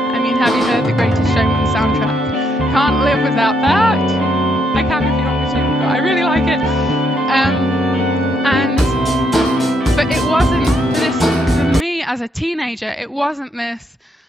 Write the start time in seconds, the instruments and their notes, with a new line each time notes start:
Already playing: clean electric guitar A3 C4 F#4 C5, lead electric guitar C5, transistor combo organ D5 F#5 A5 C6
0.16 clean electric guitar D3 A3 C4 F#4 C5
0.42 clean electric guitar A3 C4 F#4 C5, snare
0.59 snare
0.71 clean electric guitar D3 A3 C4 F#4 C5, high tom
0.85 mid tom
0.98 clean electric guitar A3 C4 F#4 C5, mid tom
1.11 floor tom
1.25 picked electric bass D2, clean electric guitar D3 A3 C4 F#4, lead electric guitar C5, transistor combo organ D5 F#5 A5
1.52 clean electric guitar A3 C4 F#4
1.79 picked electric bass D2, clean electric guitar D3 A3 C4 F#4
1.94 picked electric bass D3
2.06 clean electric guitar A3 C4 F#4, lead electric guitar E5
2.33 clean electric guitar D3 A3 C4 F#4, lead electric guitar D5
2.60 picked electric bass D2, lead electric guitar C5
2.68 lead electric guitar B4
2.75 lead electric guitar C5
2.87 picked electric bass D2, clean electric guitar D3 A3 C4 F#4
3.13 picked electric bass D3, clean electric guitar D3 A3 C4 F#4, lead electric guitar A4
3.41 clean electric guitar A3 C4 F#4
3.66 picked electric bass F#2, clean electric guitar D3 A3 C4 F#4, lead electric guitar B4
3.80 picked electric bass F#2
3.96 clean electric guitar A3 C4 F#4
4.21 clean electric guitar D3 A3 C4 F#4, lead electric guitar C5
4.73 picked electric bass D2, clean electric guitar D3 A3 C4 F#4
5.00 picked electric bass D2, clean electric guitar D3 A3 C4 F#4, lead electric guitar B4
5.27 clean electric guitar A3 C4 F#4
5.53 picked electric bass D2, clean electric guitar D3 A3 C4 F#4
5.69 picked electric bass D3
5.81 clean electric guitar A3 C4 F#4, lead electric guitar A4
6.06 clean electric guitar D3 A3 C4 F#4
6.36 picked electric bass D2
6.60 picked electric bass D2, clean electric guitar D3 A3 C4 F#4, lead electric guitar B4
6.88 clean electric guitar D3 A3 C4 F#4, picked electric bass D3
7.16 clean electric guitar A3 C4 F#4, lead electric guitar C5
7.42 picked electric bass F#2, clean electric guitar D3 A3, lead electric guitar D5
7.46 clean electric guitar C4 F#4
7.57 picked electric bass F#2
7.71 clean electric guitar A3 C4 F#4
7.94 lead electric guitar F#5
7.98 clean electric guitar D3 A3 C4 F#4
8.52 picked electric bass G2, clean electric guitar D3 A3 C4 F#4
8.76 picked electric bass C2, clean electric guitar C3 G3 B3, transistor combo organ G4 E5 B5, lead electric guitar C5, kick, closed hi-hat, tambourine
8.80 clean electric guitar E4
8.92 tambourine
9.05 clean electric guitar G3 B3 E4, closed hi-hat, tambourine
9.32 picked electric bass C2, clean electric guitar C3 G3 B3 E4, snare, closed hi-hat
9.45 picked electric bass C3, tambourine
9.56 clean electric guitar E4, lead electric guitar E5, closed hi-hat
9.61 clean electric guitar G3 B3
9.82 lead electric guitar D5, tambourine
9.86 clean electric guitar C3 G3 B3 E4, kick, closed hi-hat
10.09 picked electric bass C2, lead electric guitar C5, tambourine
10.14 closed hi-hat
10.39 picked electric bass C2, clean electric guitar C3 G3 B3 E4, kick, closed hi-hat
10.53 tambourine
10.63 clean electric guitar C3 G3 B3, picked electric bass C3, lead electric guitar E5, kick, closed hi-hat, tambourine
10.67 clean electric guitar E4, transistor combo organ A5
10.78 tambourine
10.91 clean electric guitar B3 E4, closed hi-hat, tambourine
10.95 clean electric guitar G3, snare
11.20 picked electric bass E2, clean electric guitar C3 G3 B3 E4, lead electric guitar F#5, snare, closed hi-hat
11.32 picked electric bass E2, tambourine
11.47 clean electric guitar G3 B3 E4, kick, closed hi-hat
11.72 clean electric guitar C3 G3 B3 E4, lead electric guitar E5, kick, closed hi-hat, tambourine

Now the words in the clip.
I mean, have you heard the Greatest Showman soundtrack? Can't live without that. I can if you want me to, but I really like it. Um, and, but it wasn't for this, for me as a teenager, it wasn't this,